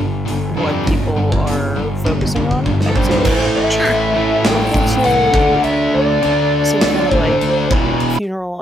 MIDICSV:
0, 0, Header, 1, 6, 480
1, 0, Start_track
1, 0, Tempo, 594059
1, 704, Time_signature, 4, 2, 24, 8
1, 6618, End_track
2, 0, Start_track
2, 0, Title_t, "Lead electric guitar"
2, 0, Program_c, 0, 29
2, 2335, Note_on_c, 0, 69, 62
2, 2391, Note_off_c, 0, 69, 0
2, 2396, Note_on_c, 0, 72, 92
2, 2874, Note_on_c, 0, 76, 99
2, 2888, Note_off_c, 0, 72, 0
2, 3608, Note_off_c, 0, 76, 0
2, 3611, Note_on_c, 0, 79, 109
2, 4074, Note_off_c, 0, 79, 0
2, 4077, Note_on_c, 0, 78, 95
2, 4553, Note_off_c, 0, 78, 0
2, 4556, Note_on_c, 0, 76, 95
2, 4799, Note_off_c, 0, 76, 0
2, 4801, Note_on_c, 0, 74, 113
2, 5770, Note_off_c, 0, 74, 0
2, 5770, Note_on_c, 0, 72, 113
2, 6240, Note_on_c, 0, 83, 124
2, 6271, Note_off_c, 0, 72, 0
2, 6618, Note_off_c, 0, 83, 0
2, 6618, End_track
3, 0, Start_track
3, 0, Title_t, "Tonewheel organ"
3, 0, Program_c, 1, 16
3, 2628, Note_on_c, 1, 57, 67
3, 2628, Note_on_c, 1, 72, 77
3, 2630, Note_on_c, 1, 64, 62
3, 4292, Note_off_c, 1, 57, 0
3, 4292, Note_off_c, 1, 72, 0
3, 4293, Note_off_c, 1, 64, 0
3, 4303, Note_on_c, 1, 76, 71
3, 4308, Note_on_c, 1, 62, 70
3, 4309, Note_on_c, 1, 69, 61
3, 6200, Note_off_c, 1, 76, 0
3, 6202, Note_off_c, 1, 62, 0
3, 6203, Note_off_c, 1, 69, 0
3, 6220, Note_on_c, 1, 71, 58
3, 6222, Note_on_c, 1, 64, 64
3, 6222, Note_on_c, 1, 79, 75
3, 6618, Note_off_c, 1, 64, 0
3, 6618, Note_off_c, 1, 71, 0
3, 6618, Note_off_c, 1, 79, 0
3, 6618, End_track
4, 0, Start_track
4, 0, Title_t, "Distorted electric guitar"
4, 0, Program_c, 2, 30
4, 0, Note_on_c, 2, 43, 63
4, 0, Note_on_c, 2, 50, 62
4, 192, Note_off_c, 2, 43, 0
4, 195, Note_off_c, 2, 50, 0
4, 209, Note_on_c, 2, 43, 72
4, 212, Note_on_c, 2, 50, 73
4, 432, Note_off_c, 2, 43, 0
4, 434, Note_off_c, 2, 50, 0
4, 460, Note_on_c, 2, 43, 88
4, 461, Note_on_c, 2, 50, 79
4, 466, Note_on_c, 2, 55, 91
4, 688, Note_off_c, 2, 43, 0
4, 689, Note_off_c, 2, 50, 0
4, 691, Note_off_c, 2, 55, 0
4, 705, Note_on_c, 2, 43, 69
4, 708, Note_on_c, 2, 50, 73
4, 922, Note_off_c, 2, 43, 0
4, 923, Note_off_c, 2, 50, 0
4, 940, Note_on_c, 2, 43, 64
4, 944, Note_on_c, 2, 50, 65
4, 1160, Note_off_c, 2, 43, 0
4, 1162, Note_off_c, 2, 50, 0
4, 1187, Note_on_c, 2, 43, 58
4, 1190, Note_on_c, 2, 50, 58
4, 1404, Note_off_c, 2, 43, 0
4, 1405, Note_off_c, 2, 50, 0
4, 1421, Note_on_c, 2, 43, 66
4, 1424, Note_on_c, 2, 50, 68
4, 1641, Note_off_c, 2, 43, 0
4, 1643, Note_off_c, 2, 50, 0
4, 1656, Note_on_c, 2, 43, 65
4, 1661, Note_on_c, 2, 50, 81
4, 1879, Note_off_c, 2, 43, 0
4, 1882, Note_off_c, 2, 50, 0
4, 1903, Note_on_c, 2, 43, 57
4, 1905, Note_on_c, 2, 50, 67
4, 2123, Note_off_c, 2, 43, 0
4, 2124, Note_off_c, 2, 50, 0
4, 2147, Note_on_c, 2, 43, 74
4, 2152, Note_on_c, 2, 50, 74
4, 2365, Note_off_c, 2, 43, 0
4, 2368, Note_off_c, 2, 50, 0
4, 2394, Note_on_c, 2, 43, 80
4, 2395, Note_on_c, 2, 50, 85
4, 2401, Note_on_c, 2, 55, 94
4, 2618, Note_off_c, 2, 43, 0
4, 2619, Note_off_c, 2, 50, 0
4, 2622, Note_off_c, 2, 55, 0
4, 2630, Note_on_c, 2, 45, 86
4, 2640, Note_on_c, 2, 52, 94
4, 2649, Note_on_c, 2, 57, 100
4, 3337, Note_off_c, 2, 45, 0
4, 3342, Note_off_c, 2, 52, 0
4, 3345, Note_off_c, 2, 57, 0
4, 3348, Note_on_c, 2, 57, 83
4, 3354, Note_on_c, 2, 52, 78
4, 3365, Note_on_c, 2, 45, 68
4, 4050, Note_off_c, 2, 45, 0
4, 4055, Note_off_c, 2, 57, 0
4, 4058, Note_off_c, 2, 52, 0
4, 4060, Note_on_c, 2, 45, 84
4, 4071, Note_on_c, 2, 52, 82
4, 4076, Note_on_c, 2, 57, 78
4, 4290, Note_off_c, 2, 45, 0
4, 4296, Note_off_c, 2, 52, 0
4, 4298, Note_off_c, 2, 57, 0
4, 4304, Note_on_c, 2, 50, 95
4, 4310, Note_on_c, 2, 57, 99
4, 4323, Note_on_c, 2, 62, 96
4, 5008, Note_off_c, 2, 50, 0
4, 5013, Note_off_c, 2, 57, 0
4, 5018, Note_on_c, 2, 50, 72
4, 5020, Note_off_c, 2, 62, 0
4, 5028, Note_on_c, 2, 57, 75
4, 5039, Note_on_c, 2, 62, 81
4, 5725, Note_off_c, 2, 50, 0
4, 5729, Note_off_c, 2, 62, 0
4, 5730, Note_off_c, 2, 57, 0
4, 5739, Note_on_c, 2, 62, 77
4, 5749, Note_on_c, 2, 57, 67
4, 5760, Note_on_c, 2, 50, 64
4, 6205, Note_off_c, 2, 62, 0
4, 6210, Note_off_c, 2, 57, 0
4, 6216, Note_off_c, 2, 50, 0
4, 6217, Note_on_c, 2, 40, 81
4, 6230, Note_on_c, 2, 47, 90
4, 6236, Note_on_c, 2, 52, 94
4, 6618, Note_off_c, 2, 40, 0
4, 6618, Note_off_c, 2, 47, 0
4, 6618, Note_off_c, 2, 52, 0
4, 6618, End_track
5, 0, Start_track
5, 0, Title_t, "Fingered electric bass"
5, 0, Program_c, 3, 33
5, 0, Note_on_c, 3, 31, 79
5, 214, Note_off_c, 3, 31, 0
5, 226, Note_on_c, 3, 31, 75
5, 453, Note_off_c, 3, 31, 0
5, 471, Note_on_c, 3, 41, 84
5, 696, Note_off_c, 3, 41, 0
5, 709, Note_on_c, 3, 31, 75
5, 1164, Note_off_c, 3, 31, 0
5, 1187, Note_on_c, 3, 31, 76
5, 1415, Note_off_c, 3, 31, 0
5, 1423, Note_on_c, 3, 31, 90
5, 1654, Note_off_c, 3, 31, 0
5, 1670, Note_on_c, 3, 31, 80
5, 1898, Note_off_c, 3, 31, 0
5, 1910, Note_on_c, 3, 31, 82
5, 2138, Note_off_c, 3, 31, 0
5, 2153, Note_on_c, 3, 31, 80
5, 2380, Note_off_c, 3, 31, 0
5, 2394, Note_on_c, 3, 35, 78
5, 2620, Note_off_c, 3, 35, 0
5, 2631, Note_on_c, 3, 33, 94
5, 2811, Note_off_c, 3, 33, 0
5, 2878, Note_on_c, 3, 33, 84
5, 3056, Note_off_c, 3, 33, 0
5, 3124, Note_on_c, 3, 33, 88
5, 3479, Note_off_c, 3, 33, 0
5, 3595, Note_on_c, 3, 33, 92
5, 3773, Note_off_c, 3, 33, 0
5, 3836, Note_on_c, 3, 33, 91
5, 4014, Note_off_c, 3, 33, 0
5, 4081, Note_on_c, 3, 36, 85
5, 4257, Note_off_c, 3, 36, 0
5, 4317, Note_on_c, 3, 38, 83
5, 4494, Note_off_c, 3, 38, 0
5, 4558, Note_on_c, 3, 38, 91
5, 4734, Note_off_c, 3, 38, 0
5, 4805, Note_on_c, 3, 38, 89
5, 4978, Note_off_c, 3, 38, 0
5, 5046, Note_on_c, 3, 38, 88
5, 5397, Note_off_c, 3, 38, 0
5, 5526, Note_on_c, 3, 38, 96
5, 5697, Note_off_c, 3, 38, 0
5, 5755, Note_on_c, 3, 45, 96
5, 5930, Note_off_c, 3, 45, 0
5, 5993, Note_on_c, 3, 38, 82
5, 6169, Note_off_c, 3, 38, 0
5, 6233, Note_on_c, 3, 28, 87
5, 6408, Note_off_c, 3, 28, 0
5, 6468, Note_on_c, 3, 28, 95
5, 6618, Note_off_c, 3, 28, 0
5, 6618, End_track
6, 0, Start_track
6, 0, Title_t, "Drums"
6, 224, Note_on_c, 9, 46, 44
6, 305, Note_off_c, 9, 46, 0
6, 705, Note_on_c, 9, 36, 94
6, 707, Note_on_c, 9, 46, 46
6, 786, Note_off_c, 9, 36, 0
6, 788, Note_off_c, 9, 46, 0
6, 1068, Note_on_c, 9, 36, 71
6, 1148, Note_off_c, 9, 36, 0
6, 1190, Note_on_c, 9, 46, 52
6, 1270, Note_off_c, 9, 46, 0
6, 1668, Note_on_c, 9, 36, 61
6, 1749, Note_off_c, 9, 36, 0
6, 1788, Note_on_c, 9, 36, 51
6, 1869, Note_off_c, 9, 36, 0
6, 1908, Note_on_c, 9, 36, 62
6, 1989, Note_off_c, 9, 36, 0
6, 2028, Note_on_c, 9, 36, 63
6, 2109, Note_off_c, 9, 36, 0
6, 2149, Note_on_c, 9, 36, 68
6, 2230, Note_off_c, 9, 36, 0
6, 2268, Note_on_c, 9, 38, 67
6, 2349, Note_off_c, 9, 38, 0
6, 2388, Note_on_c, 9, 36, 91
6, 2469, Note_off_c, 9, 36, 0
6, 2504, Note_on_c, 9, 38, 72
6, 2585, Note_off_c, 9, 38, 0
6, 2624, Note_on_c, 9, 49, 109
6, 2624, Note_on_c, 9, 57, 51
6, 2629, Note_on_c, 9, 36, 102
6, 2705, Note_off_c, 9, 49, 0
6, 2705, Note_off_c, 9, 57, 0
6, 2709, Note_off_c, 9, 36, 0
6, 3112, Note_on_c, 9, 57, 53
6, 3192, Note_off_c, 9, 57, 0
6, 3591, Note_on_c, 9, 57, 65
6, 3593, Note_on_c, 9, 38, 124
6, 3672, Note_off_c, 9, 57, 0
6, 3674, Note_off_c, 9, 38, 0
6, 3832, Note_on_c, 9, 36, 85
6, 3913, Note_off_c, 9, 36, 0
6, 4071, Note_on_c, 9, 57, 61
6, 4152, Note_off_c, 9, 57, 0
6, 4312, Note_on_c, 9, 36, 111
6, 4393, Note_off_c, 9, 36, 0
6, 4555, Note_on_c, 9, 57, 56
6, 4636, Note_off_c, 9, 57, 0
6, 5031, Note_on_c, 9, 57, 60
6, 5111, Note_off_c, 9, 57, 0
6, 5504, Note_on_c, 9, 57, 73
6, 5506, Note_on_c, 9, 38, 127
6, 5585, Note_off_c, 9, 57, 0
6, 5587, Note_off_c, 9, 38, 0
6, 5749, Note_on_c, 9, 36, 76
6, 5830, Note_off_c, 9, 36, 0
6, 5989, Note_on_c, 9, 57, 60
6, 6069, Note_off_c, 9, 57, 0
6, 6228, Note_on_c, 9, 36, 113
6, 6309, Note_off_c, 9, 36, 0
6, 6465, Note_on_c, 9, 57, 53
6, 6546, Note_off_c, 9, 57, 0
6, 6618, End_track
0, 0, End_of_file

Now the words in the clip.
what people are focusing on. I'd say Sure. look into some kind of like funeral